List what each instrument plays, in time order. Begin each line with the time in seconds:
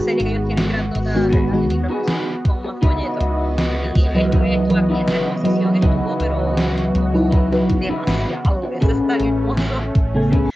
Already playing: fm electric piano D#3 G#3 B3 F#4, analog synth pad B3 F#4, clean electric guitar D#4 F#4 G#4 B4
0.20 fretless electric bass G#1, closed hi-hat
0.57 snare, closed hi-hat
0.95 fretless electric bass G#1, closed hi-hat
1.15 fm electric piano D#3 G#3 B3 F#4, muted clean electric guitar stroke
1.31 clean electric guitar D#4 F#4 G#4 B4, kick, closed hi-hat
1.52 fm electric piano D#3 G#3 B3 F#4
1.70 fretless electric bass D#2, closed hi-hat
1.90 clean electric guitar D#4 F#4 G#4 B4
2.08 snare, closed hi-hat
2.45 kick, closed hi-hat
2.65 muted clean electric guitar stroke
2.82 fretless electric bass C#2, analog synth pad C#3 E3 F#4 D#5, clean electric guitar D#4 E4 F#4 B4, kick, closed hi-hat
3.20 fretless electric bass C#2, closed hi-hat
3.58 snare, closed hi-hat
3.95 fretless electric bass C#2, kick, closed hi-hat
4.14 fm electric piano E3 F#3 B4 D#5, muted clean electric guitar stroke
4.32 clean electric guitar D#4 E4 F#4 B4, kick, closed hi-hat
4.69 fm electric piano E3 F#3 B4 D#5, closed hi-hat
4.90 clean electric guitar D#4 E4 F#4 B4
5.08 fretless electric bass G#1, snare, closed hi-hat
5.43 fm electric piano E3 F#3 B4 D#5, closed hi-hat
5.65 muted clean electric guitar stroke
5.82 fretless electric bass C#2, clean electric guitar D#4 E4 F#4 B4, kick, closed hi-hat
6.20 fretless electric bass C#2, closed hi-hat
6.57 snare, closed hi-hat
6.78 closed hi-hat
6.95 fretless electric bass C#2, closed hi-hat
7.14 fm electric piano F#3 D#4 E4 B4, muted clean electric guitar stroke
7.32 clean electric guitar D#4 E4 F#4 B4, kick, closed hi-hat
7.52 fm electric piano F#3 D#4 E4 B4, snare
7.70 fretless electric bass G#1, kick, closed hi-hat
7.89 clean electric guitar D#4 E4 F#4 B4, muted fretless electric bass stroke
8.07 fretless electric bass G#1, snare, closed hi-hat
8.45 kick, closed hi-hat
8.64 muted clean electric guitar stroke
8.81 fretless electric bass A1, analog synth pad A3 C#4, clean electric guitar C#4 G#4 A4 B4, kick, closed hi-hat
9.20 fretless electric bass A1, closed hi-hat
9.57 snare, closed hi-hat
9.95 fretless electric bass A1, kick, closed hi-hat
10.14 fm electric piano C#3 A3 B3 G#5, muted clean electric guitar stroke
10.32 clean electric guitar C#4 G#4 A4 B4, kick, closed hi-hat